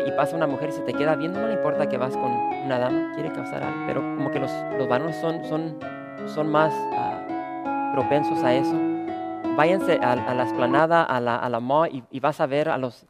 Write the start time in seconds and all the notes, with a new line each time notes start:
Already playing: C#3 E4 C#5
0.08 F#4
0.50 E4
0.93 C#4
1.35 C#3 C#5
1.74 G#3
1.95 E5
2.12 E4 G#5
2.51 F#4 F#5
2.70 D#5
2.87 E4 E5
3.26 C#4 F#5
3.63 D#3
3.98 D#4
4.17 D#5
4.35 F#4 E5
4.71 G#4 D#5
5.08 F#4
5.44 C4
5.81 C#3 E5
6.18 G#3
6.55 E4 A5
6.92 F#4 G#5
7.10 E5
7.28 E4 F#5
7.64 C#4 G#5
8.00 A2
8.36 E3
8.71 E4 F#5
9.07 F#4 E5
9.44 E4
9.81 C#4
9.98 G#5
10.15 A2 A5
10.54 E3
10.71 C#6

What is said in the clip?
y pasa una mujer y se te queda viendo, no le importa que vas con una dama, quiere causar algo. Pero como que los, los varones son, son, son más ah, propensos a eso. Váyanse a, la esplanada, a la, a la mall y, vas a ver a los,